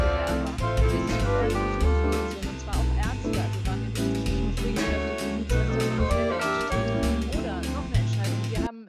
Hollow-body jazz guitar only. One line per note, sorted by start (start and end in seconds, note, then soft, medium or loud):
0.00 0.17 D3 soft
0.00 0.17 F3 soft
0.00 0.18 C4 soft
0.00 0.18 E4 soft
0.27 0.47 D3 medium
0.27 0.48 F3 medium
0.27 0.48 C4 medium
0.27 0.48 E4 medium
0.59 0.79 D3 soft
0.59 0.79 F3 soft
0.59 0.80 C4 soft
0.59 0.80 E4 soft
0.90 1.10 D3 soft
0.90 1.10 F3 soft
0.90 1.10 C4 soft
0.90 1.10 E4 medium
1.20 1.40 G2 soft
1.20 1.41 F3 soft
1.20 1.41 B3 soft
1.20 1.42 D4 soft
1.52 1.72 G2 medium
1.52 1.72 F3 medium
1.52 1.72 B3 medium
1.52 1.72 D4 medium
1.83 2.02 G2 soft
1.83 2.03 F3 soft
1.83 2.03 B3 soft
1.83 2.04 D4 soft
2.12 2.32 G2 soft
2.12 2.32 F3 medium
2.12 2.33 B3 medium
2.12 2.33 D4 medium
2.43 2.63 C3 soft
2.43 2.63 B3 medium
2.43 2.64 E4 medium
2.43 2.64 A4 medium
2.74 2.94 C3 medium
2.74 2.94 B3 medium
2.74 2.95 E4 medium
2.74 2.95 A4 medium
3.04 3.24 C3 soft
3.04 3.24 B3 soft
3.04 3.25 E4 soft
3.04 3.25 A4 soft
3.35 3.55 C3 medium
3.35 3.55 B3 medium
3.35 3.55 E4 medium
3.35 3.55 A4 medium
3.66 3.86 A2 medium
3.66 3.86 G3 soft
3.66 3.86 B3 medium
3.66 3.87 C#4 medium
3.97 4.17 A2 medium
3.97 4.17 G3 medium
3.97 4.17 B3 medium
3.97 4.17 C#4 medium
4.27 4.47 A2 soft
4.27 4.47 G3 soft
4.27 4.48 B3 medium
4.27 4.48 C#4 medium
4.58 4.78 A2 medium
4.58 4.78 G3 medium
4.58 4.78 B3 medium
4.58 4.79 C#4 medium
4.89 5.09 D3 soft
4.89 5.09 G#3 soft
4.89 5.09 C#4 soft
4.89 5.10 F#4 soft
5.20 5.39 D3 medium
5.20 5.40 G#3 medium
5.20 5.40 C#4 medium
5.20 5.40 F#4 medium
5.50 5.70 B2 soft
5.50 5.70 A3 soft
5.50 5.71 C4 soft
5.50 5.71 D#4 soft
5.81 6.01 B2 medium
5.81 6.01 A3 medium
5.81 6.01 C4 medium
5.81 6.02 D#4 medium
6.12 6.31 E3 soft
6.12 6.32 A#3 soft
6.12 6.32 D4 soft
6.12 6.33 G4 medium
6.42 6.62 E3 medium
6.42 6.62 A#3 medium
6.42 6.63 D4 medium
6.42 6.63 G4 medium
6.71 6.92 A2 soft
6.71 6.93 G3 soft
6.71 6.93 A#3 soft
6.71 6.93 C#4 soft
7.02 7.23 A2 medium
7.02 7.23 G3 medium
7.02 7.24 A#3 medium
7.02 7.24 C#4 medium
7.33 7.54 D3 medium
7.33 7.54 F3 medium
7.33 7.55 C4 medium
7.33 7.55 E4 medium
7.65 7.85 D3 medium
7.65 7.85 F3 medium
7.65 7.85 C4 medium
7.65 7.85 E4 medium
7.94 8.15 D3 soft
7.94 8.15 F3 soft
7.94 8.16 C4 soft
7.94 8.16 E4 medium
8.25 8.46 D3 medium
8.25 8.46 F3 medium
8.25 8.46 C4 medium
8.25 8.47 E4 medium
8.57 8.67 D3 medium
8.57 8.67 F3 medium
8.57 8.67 C4 medium
8.57 8.67 E4 medium